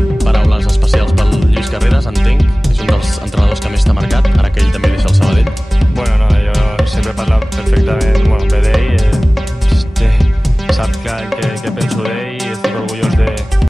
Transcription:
0.10 mid tom
0.20 sub bass G1, closed hi-hat, high tom, shaker
0.34 synth pluck G3, cross-stick
0.45 kick
0.59 sub bass G1, synth pluck G3
0.69 closed hi-hat
0.83 shaker
0.93 synth pluck G3, kick, cross-stick
1.08 sub bass G2, high tom
1.18 sub bass G1, synth pluck G3, kalimba F4, closed hi-hat, shaker
1.32 kalimba F4, mid tom, high tom, shaker
1.42 sub bass G1, kick
1.56 synth pluck G3, cross-stick
1.67 closed hi-hat
1.81 sub bass G1, synth pluck G3, shaker
1.91 kick, high tom
2.15 sub bass G1, synth pluck G3, closed hi-hat, shaker
2.40 synth pluck G3, kick
2.64 sub bass F1, closed hi-hat, mid tom
2.78 synth pluck G3
2.89 kick, cross-stick
3.03 sub bass A#1, synth pluck G3, shaker
3.13 closed hi-hat
3.27 shaker
3.37 sub bass G1, synth pluck G3, kick
3.52 cross-stick
3.62 synth pluck G3, closed hi-hat
3.76 sub bass G1, shaker
3.86 kick, high tom
4.00 synth pluck G3, mid tom
4.11 sub bass G1, closed hi-hat, high tom, shaker
4.25 synth pluck G3, cross-stick
4.35 kick
4.49 sub bass G1
4.59 sub bass A#1, synth pluck A3, closed hi-hat
4.73 shaker
4.84 synth pluck D4, kick, cross-stick
4.98 sub bass G1, high tom
5.08 sub bass G2, closed hi-hat, shaker
5.22 synth pluck G3, mid tom, high tom, shaker
5.33 sub bass G1, synth pluck G3, kick
5.47 cross-stick
5.57 closed hi-hat
5.71 sub bass G1, synth pluck G3, shaker
5.81 kick, high tom
5.96 synth pluck G3
6.06 sub bass G1, closed hi-hat, shaker
6.30 synth pluck G3, kick
6.54 sub bass F1, synth pluck G3, closed hi-hat, mid tom
6.79 kick, cross-stick
6.93 sub bass A#1, synth pluck G3, shaker
7.03 closed hi-hat
7.17 synth pluck G3, shaker
7.28 sub bass G1, kick
7.42 cross-stick
7.52 synth pluck G3, closed hi-hat
7.66 sub bass G1, kalimba G4, shaker
7.76 synth pluck G3, kalimba G4, kick, high tom
7.91 kalimba F4, mid tom
8.01 sub bass G1, closed hi-hat, high tom, shaker
8.15 synth pluck G3, cross-stick
8.25 kick
8.39 sub bass G1, synth pluck G3
8.50 closed hi-hat
8.64 shaker
8.74 synth pluck G3, kick, cross-stick
8.88 sub bass G2, high tom
8.98 sub bass G1, synth pluck G3, closed hi-hat, shaker
9.13 mid tom, high tom, shaker
9.23 sub bass G1, kick
9.37 synth pluck G3, cross-stick
9.47 closed hi-hat
9.61 sub bass G1, synth pluck G3, shaker
9.72 kick, high tom
9.96 sub bass G1, synth pluck G3, closed hi-hat, shaker
10.20 synth pluck G3, kick
10.45 sub bass F1, closed hi-hat, mid tom
10.59 synth pluck G3
10.69 kick, cross-stick
10.83 sub bass A#1, synth pluck G3, shaker
10.94 closed hi-hat
11.08 shaker
11.18 synth pluck G3
11.32 cross-stick
11.42 synth pluck G3, closed hi-hat, mid tom
11.57 shaker
11.67 closed hi-hat, high tom
11.81 synth pluck G3, closed hi-hat, mid tom, shaker
11.91 closed hi-hat, high tom, shaker
12.05 synth pluck G3, cross-stick
12.40 synth pluck G3, closed hi-hat, shaker
12.54 shaker
12.64 synth pluck G3, cross-stick
12.78 high tom
12.89 closed hi-hat, shaker
13.03 synth pluck F3, mid tom, high tom, shaker
13.13 sub bass G1, synth pluck G3, kick
13.27 cross-stick
13.37 closed hi-hat
13.52 sub bass G1, synth pluck G4, shaker
13.62 kick, high tom

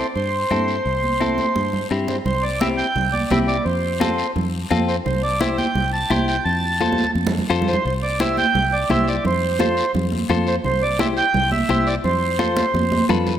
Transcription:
0.16 fingered electric bass G2, accordion C5, high conga, long guiro
0.51 fingered electric bass G2, clean electric guitar C4 E4 A4, high conga, short guiro
0.68 short guiro
0.86 fingered electric bass C2, high conga, long guiro
1.03 high conga
1.21 clean electric guitar C4 E4 A4, high conga, short guiro
1.38 high conga, short guiro
1.56 fingered electric bass G2, high conga, long guiro
1.73 low conga
1.91 fingered electric bass G2, clean electric guitar C4 E4 G4, short guiro
2.08 accordion C5, low conga, short guiro
2.26 fingered electric bass C2, accordion C5, low conga, long guiro
2.43 accordion D5, high conga
2.60 clean electric guitar C4 E4 G4, accordion E5, high conga, short guiro
2.77 accordion G5, short guiro
2.96 fingered electric bass C2, high conga, low conga, long guiro
3.12 accordion D5, high conga
3.30 fingered electric bass C2, clean electric guitar C4 E4 G4, accordion E5, high conga, low conga, short guiro
3.48 accordion D5, short guiro
3.65 fingered electric bass F2, accordion C5, long guiro
3.84 high conga
4.00 clean electric guitar C4 F4 A4, high conga, short guiro
4.18 short guiro
4.36 fingered electric bass F2, high conga, low conga, long guiro
4.71 fingered electric bass F2, clean electric guitar C4 F4 A4, high conga, short guiro
4.88 accordion C5, short guiro
5.06 fingered electric bass C2, accordion C5, low conga, long guiro
5.23 accordion D5, high conga
5.40 clean electric guitar E4 G4 C5, accordion E5, high conga, short guiro
5.58 accordion G5, high conga, short guiro
5.75 fingered electric bass C2, high conga, low conga, long guiro
5.93 accordion A5
6.10 fingered electric bass C2, clean electric guitar E4 G4 C5, accordion G5, high conga, short guiro
6.28 accordion G5, short guiro
6.45 fingered electric bass F2, accordion A5, long guiro
6.63 high conga
6.80 clean electric guitar F4 A4 C5, high conga, short guiro
6.92 high conga
6.98 short guiro
7.04 high conga
7.15 fingered electric bass F2, high conga, long guiro
7.27 low conga
7.38 low conga
7.50 fingered electric bass F2, clean electric guitar F4 A4 C5, short guiro
7.62 low conga
7.68 accordion C5, short guiro
7.73 low conga
7.85 fingered electric bass C2, accordion C5, long guiro
8.03 accordion D5, high conga
8.20 clean electric guitar E4 G4 C5, accordion E5, high conga, short guiro
8.37 accordion G5, high conga, short guiro
8.55 fingered electric bass C2, high conga, low conga, long guiro
8.73 accordion D5
8.90 fingered electric bass C2, clean electric guitar E4 G4 C5, accordion E5, high conga, low conga, short guiro
9.08 accordion D5, short guiro
9.25 fingered electric bass F2, accordion C5, low conga, long guiro
9.42 high conga
9.59 clean electric guitar F4 A4 C5, high conga, short guiro
9.77 short guiro
9.94 fingered electric bass F2, high conga, low conga, long guiro
10.12 high conga
10.29 fingered electric bass F2, clean electric guitar F4 A4 C5, high conga, short guiro
10.47 accordion C5, short guiro
10.64 fingered electric bass C2, accordion C5, low conga, long guiro
10.82 accordion D5, high conga
10.99 clean electric guitar E4 G4 C5, accordion E5, high conga, short guiro
11.17 accordion G5, short guiro
11.34 fingered electric bass C2, high conga, low conga, long guiro
11.52 accordion E5, high conga
11.69 fingered electric bass C2, clean electric guitar E4 G4 C5, high conga, short guiro
11.87 accordion D5, short guiro
12.04 fingered electric bass F2, accordion C5, low conga, long guiro
12.22 high conga
12.39 clean electric guitar F4 A4 C5, high conga, short guiro
12.57 high conga, short guiro
12.74 fingered electric bass F2, high conga, long guiro
12.92 high conga
13.09 fingered electric bass F2, clean electric guitar F4 A4 B4, low conga, short guiro
13.27 low conga, short guiro

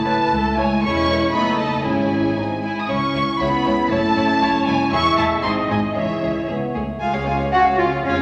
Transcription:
Already playing: double bass section F#1, cello section A3, french horn section A3 E4, violin section A5
0.06 violin section E4 C#5, viola section B4
0.32 double bass section C#2, viola section A4
0.57 cello section G#3, violin section E4 C#5 G#5, viola section C#5
0.83 double bass section E1, french horn section G#3 E4, cello section C#4, violin section E4 C#5 C#6, viola section C#5
1.11 viola section B4
1.33 double bass section F#1, french horn section A3 D#4, cello section B3, violin section D#4 D#5 B5, viola section A4
1.58 cello section A3, violin section A5
1.84 double bass section G#1, cello section G#3, french horn section C#4 E4, violin section E4 C#5 G#5, viola section G#4
2.36 double bass section G#1, french horn section C4 D#4, violin section D#4
2.62 cello section G#3, violin section E4 G#5
2.81 violin section D#6
2.88 double bass section C#2, french horn section C#4 E4, cello section C#4, violin section E4 C#5 C#6
3.14 double bass section C#2, violin section E4 C#5
3.40 double bass section C#2, cello section B3, violin section E4 C#5 B5, viola section G#4
3.65 double bass section C#2, violin section E4 C#5
3.90 double bass section F#1, cello section A3, violin section E4 C#5 A5, viola section A4
4.16 double bass section F#1, violin section E4 C#5
4.42 double bass section F#1, violin section E4 C#5, viola section C#5
4.66 double bass section F#1, cello section G#3, violin section E4 C#5 G#5
4.92 double bass section E1, french horn section G#3 E4, cello section C#4, violin section E4 G#4 C#6, viola section E5
5.18 double bass section E1, cello section A3, violin section E4 G#4 A5
5.43 double bass section G#1, cello section C4, french horn section D#4, violin section D#4 G#4 C6, viola section D#5
5.70 double bass section G#1, cello section G#3, violin section D#4 G#4 G#5
5.95 double bass section C#2, cello section E3, violin section C#4 G#4 E5, french horn section E4, viola section C#5
6.22 double bass section C#2, violin section C#4 G#4
6.48 double bass section C#2, french horn section B3, violin section C#4 G#4
6.75 double bass section C#2, french horn section A3, violin section C#4 G#4
7.01 double bass section C#2, viola section G#3 F4, violin section F5 G#5
7.14 viola section C#4 G#4, violin section C#5 F5
7.27 viola section G#3 F4, french horn section G#3 C#4, violin section F5 G#5
7.41 viola section C#4 G#4, violin section C#5 F5
7.52 viola section G#3 F4, clarinet F#4, cello section F#4, violin section F5 F#5 G#5, marimba F#5, flute F#5
7.66 viola section C#4 G#4, violin section C#5 F5
7.77 french horn section G#3 C#4, viola section G#3 F4, clarinet F4, cello section F4, marimba F5, violin section F5 G#5, flute F5
7.92 viola section C#4 G#4, violin section C#5 F5
8.03 double bass section F2, viola section G#3 F4, clarinet C#4, cello section C#4, marimba C#5, violin section C#5 F5 G#5, flute C#5
8.18 viola section C#4 G#4, violin section C#5 F5

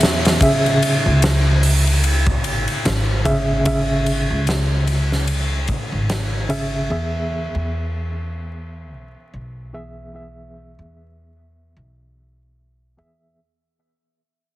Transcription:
Already playing: upright bass E2, reed electric piano E3 B3 G#4 E5
0.01 snare, ride
0.25 snare, ride
0.40 reed electric piano C#3 C#4 G#4 E5, kick, ride
0.66 ride
0.82 ride
1.06 upright bass C#2
1.22 snare, ride
1.63 open hi-hat
1.87 ride
2.04 ride
2.27 kick
2.44 upright bass G#1, ride
2.68 ride
2.85 upright bass G#1, snare, ride
3.25 reed electric piano C#3 C#4 G#4 E5, kick, ride
3.65 reed electric piano C#3 C#4 G#4 E5, kick, ride
4.06 ride
4.30 upright bass C#2
4.47 snare, ride
4.87 ride
5.12 snare
5.27 ride
5.68 kick, ride
5.92 upright bass G#1
6.10 snare, ride
6.49 reed electric piano C#3 C#4 G#4 E5, ride
6.89 upright bass E2, reed electric piano E3 B3 G#4 E5
7.55 upright bass E2
8.93 upright bass B1
9.34 upright bass B1
9.73 reed electric piano E3 B3 G#4 E5
10.13 reed electric piano E3 B3 G#4 E5
10.79 upright bass E2
11.77 upright bass B1
12.97 reed electric piano E3 B3 G#4 E5

